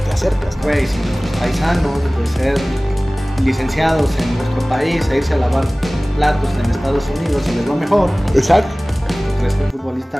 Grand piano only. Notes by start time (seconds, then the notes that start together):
1.75 A3 A4
2.56 G3 G4
3.18 G3 G4
3.79 A3 A4
4.40 C4 C5
5.01 A#3 A#4
5.83 A3 A4
6.44 F3 F4
7.05 D3 D4
7.67 D3 D4
8.28 A3 A4
9.09 G3 G4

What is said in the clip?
te acercas, ¿no? Güey, si nuestros paisanos de ser licenciados en nuestro país a irse a lavar platos en Estados Unidos y les va mejor, Exacto. pues, ¿tú crees que un futbolista